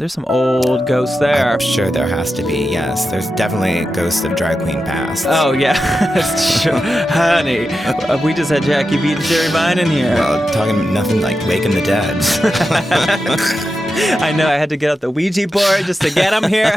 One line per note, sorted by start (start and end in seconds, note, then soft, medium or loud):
0.29 0.61 E5 loud
0.57 3.03 B2 medium
0.57 7.96 F#3 medium
0.57 5.49 A3 medium
0.57 3.03 D4 medium
0.57 1.20 F#4 medium
0.57 1.51 D5 loud
1.20 1.51 D4 medium
1.51 1.82 E4 medium
1.51 1.84 C#5 medium
1.82 2.12 D4 medium
1.82 2.47 B4 medium
2.13 2.44 D4 medium
2.44 2.74 E4 medium
2.44 2.91 A4 medium
2.75 3.04 F#4 medium
3.05 5.50 E3 medium
3.05 7.96 E4 medium
3.05 3.67 F#4 medium
3.67 3.98 D4 medium
3.99 4.30 E4 medium
4.30 4.59 C#4 medium
4.61 4.91 C#4 medium
4.91 5.22 E4 medium
5.23 5.52 F#4 medium
5.23 5.52 C#5 medium
5.53 7.98 D2 medium
5.53 7.98 D3 medium
5.53 6.15 F#4 medium
5.53 6.18 F#5 loud
6.15 6.46 D4 medium
6.15 6.80 E5 medium
6.46 6.77 E4 medium
6.77 7.06 D4 medium
6.77 7.71 D5 medium
7.08 7.39 D4 medium
7.39 7.69 E4 medium
7.69 8.00 F#4 medium
8.00 10.45 E2 medium
8.00 10.45 E3 medium
8.00 10.45 G3 medium
8.00 10.45 D4 medium
8.00 8.62 E4 medium
8.62 8.93 D4 medium
8.92 9.24 E4 medium
9.23 9.53 D4 medium
9.54 9.85 D4 medium
9.85 10.16 E4 medium
10.16 10.47 F#4 medium
10.16 10.52 D5 medium
10.47 12.93 B2 medium
10.47 14.49 F#3 medium
10.47 12.93 A3 medium
10.47 11.08 D4 medium
10.47 12.93 D4 medium
10.47 10.98 C#5 medium
10.96 11.13 B4 medium
11.09 11.40 D4 medium
11.09 11.75 A4 medium
11.40 11.71 E4 medium
11.71 12.01 D4 medium
11.71 12.65 D5 medium
12.02 12.33 D4 medium
12.33 12.64 B3 medium
12.65 12.94 E4 medium
12.95 14.49 C#3 medium
12.95 14.49 A3 medium
12.95 13.56 E4 medium
12.95 14.49 E4 medium
13.57 13.88 E4 medium
13.88 14.19 F#4 medium
14.19 14.49 E4 medium